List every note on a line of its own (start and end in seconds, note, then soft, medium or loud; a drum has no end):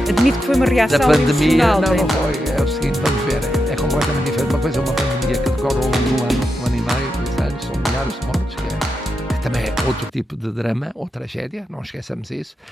0.00 0.64 F3 medium
0.00 4.46 A#3 medium
0.00 0.64 C#4 medium
0.00 0.34 F4 loud
0.00 0.64 A#4 medium
0.06 0.16 A#1 medium
0.06 closed hi-hat medium
0.06 cabasa medium
0.18 kick loud
0.18 clap loud
0.18 cabasa medium
0.30 0.40 A#1 medium
0.30 closed hi-hat soft
0.30 cabasa soft
0.42 0.82 F4 loud
0.42 closed hi-hat medium
0.54 0.64 A#1 medium
0.54 closed hi-hat soft
0.54 cabasa medium
0.66 5.42 D#3 medium
0.66 2.56 C4 medium
0.66 2.56 G#4 medium
0.66 kick loud
0.66 closed hi-hat medium
0.66 cabasa medium
0.78 closed hi-hat soft
0.78 cabasa soft
0.90 1.00 G#1 loud
0.90 1.30 G#4 loud
0.90 closed hi-hat medium
1.02 1.12 G#1 medium
1.02 closed hi-hat medium
1.02 cabasa medium
1.14 kick loud
1.14 clap loud
1.14 closed hi-hat medium
1.14 cabasa medium
1.26 clap soft
1.26 closed hi-hat soft
1.26 cabasa soft
1.38 1.48 G#1 medium
1.38 1.68 F4 loud
1.38 closed hi-hat medium
1.50 1.60 G#1 medium
1.50 closed hi-hat medium
1.50 cabasa medium
1.62 kick loud
1.62 closed hi-hat medium
1.62 cabasa medium
1.74 2.49 D#4 loud
1.74 closed hi-hat soft
1.74 cabasa soft
1.86 1.96 G#1 medium
1.86 closed hi-hat medium
1.98 2.08 G#1 medium
1.98 closed hi-hat medium
1.98 cabasa medium
2.10 kick loud
2.10 clap loud
2.10 closed hi-hat medium
2.10 cabasa medium
2.22 2.32 G#1 medium
2.22 closed hi-hat soft
2.22 cabasa soft
2.34 closed hi-hat loud
2.46 2.56 G#1 medium
2.46 closed hi-hat medium
2.46 cabasa medium
2.58 5.43 C#4 medium
2.58 5.43 F#4 medium
2.58 2.98 A#4 loud
2.58 kick loud
2.58 closed hi-hat medium
2.58 cabasa soft
2.70 closed hi-hat soft
2.70 cabasa soft
2.82 2.92 F#1 loud
2.82 closed hi-hat loud
2.94 3.04 F#1 medium
2.94 closed hi-hat medium
2.94 cabasa medium
3.06 3.36 G#4 loud
3.06 kick loud
3.06 clap loud
3.06 cabasa soft
3.18 clap soft
3.18 closed hi-hat soft
3.18 cabasa soft
3.30 3.40 F#1 medium
3.30 closed hi-hat loud
3.42 3.52 F#1 medium
3.42 3.72 A#4 loud
3.42 closed hi-hat medium
3.42 cabasa medium
3.54 kick loud
3.54 closed hi-hat medium
3.54 cabasa medium
3.66 closed hi-hat soft
3.66 cabasa soft
3.78 3.88 F#1 loud
3.78 4.18 A#4 loud
3.78 closed hi-hat medium
3.90 4.00 F#1 medium
3.90 closed hi-hat medium
3.90 cabasa medium
4.02 kick loud
4.02 clap loud
4.02 closed hi-hat medium
4.02 cabasa soft
4.14 4.24 F#1 medium
4.14 closed hi-hat soft
4.14 cabasa soft
4.26 4.66 A#4 loud
4.26 closed hi-hat loud
4.38 4.48 F#1 medium
4.38 closed hi-hat medium
4.38 cabasa medium
4.50 5.45 A#3 medium
4.50 kick loud
4.50 closed hi-hat medium
4.50 cabasa soft
4.62 closed hi-hat soft
4.62 cabasa soft
4.74 4.84 D#1 loud
4.74 5.14 C#5 loud
4.74 closed hi-hat loud
4.86 4.96 D#1 medium
4.86 closed hi-hat medium
4.86 cabasa medium
4.98 kick loud
4.98 clap loud
4.98 closed hi-hat medium
4.98 cabasa soft
5.10 clap soft
5.10 closed hi-hat soft
5.10 cabasa soft
5.22 5.32 D#1 medium
5.22 5.52 C5 loud
5.22 closed hi-hat loud
5.34 5.44 D#1 medium
5.34 closed hi-hat medium
5.34 cabasa medium
5.46 6.41 D#3 medium
5.46 6.41 G#3 medium
5.46 6.41 C4 medium
5.46 6.41 G#4 medium
5.46 kick loud
5.46 closed hi-hat medium
5.46 cabasa soft
5.58 6.32 G#4 loud
5.58 closed hi-hat soft
5.58 cabasa soft
5.70 5.80 G#1 medium
5.70 closed hi-hat loud
5.82 5.92 G#1 medium
5.82 closed hi-hat medium
5.82 cabasa medium
5.94 kick loud
5.94 snare medium
5.94 clap loud
5.94 closed hi-hat medium
5.94 cabasa soft
6.06 6.16 G#1 medium
6.06 snare medium
6.06 closed hi-hat soft
6.06 cabasa soft
6.18 closed hi-hat loud
6.30 6.40 G#1 medium
6.30 snare medium
6.30 closed hi-hat medium
6.30 cabasa medium
6.42 8.32 F3 medium
6.42 8.32 A#3 medium
6.42 8.32 C#4 medium
6.42 8.32 A#4 medium
6.42 kick loud
6.42 closed hi-hat medium
6.42 crash medium
6.66 6.76 A#1 medium
6.66 kick medium
6.66 closed hi-hat medium
6.78 6.88 A#1 medium
6.78 closed hi-hat medium
6.90 kick loud
6.90 clap loud
6.90 closed hi-hat medium
7.14 7.24 A#1 medium
7.14 closed hi-hat medium
7.26 7.36 A#1 medium
7.26 closed hi-hat medium
7.38 kick loud
7.38 closed hi-hat medium
7.50 closed hi-hat soft
7.62 7.72 A#1 medium
7.62 closed hi-hat medium
7.74 7.84 A#1 medium
7.74 closed hi-hat medium
7.86 kick loud
7.86 clap loud
7.86 closed hi-hat medium
7.98 8.08 A#1 medium
7.98 closed hi-hat soft
8.10 closed hi-hat medium
8.22 8.32 A#1 medium
8.22 closed hi-hat medium
8.34 10.10 G#3 medium
8.34 10.10 C4 medium
8.34 10.10 D#4 medium
8.34 10.10 A#4 medium
8.34 kick loud
8.34 closed hi-hat medium
8.58 8.68 G#1 medium
8.58 clap soft
8.58 closed hi-hat medium
8.70 8.80 G#1 medium
8.70 closed hi-hat medium
8.82 kick loud
8.82 clap loud
8.82 closed hi-hat medium
9.06 9.16 G#1 medium
9.06 closed hi-hat medium
9.18 9.28 G#1 medium
9.18 closed hi-hat medium
9.30 kick loud
9.30 closed hi-hat medium
9.42 closed hi-hat soft
9.54 9.64 G#1 medium
9.54 closed hi-hat medium
9.66 9.76 G#1 medium
9.66 closed hi-hat soft
9.78 kick loud
9.78 clap loud
9.78 closed hi-hat medium
9.90 10.00 G#1 medium
9.90 closed hi-hat soft
10.02 closed hi-hat medium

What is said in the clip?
Admito que foi uma reação da pandemia. Não, não então. foi. É o seguinte, vamos ver, é, é, completamente diferente. Uma coisa é uma pandemia que decorre ao longo de um ano, um ano e meio, dois anos, são milhares de mortos, que, é, que também é outro tipo de drama ou tragédia, não esqueçamos isso,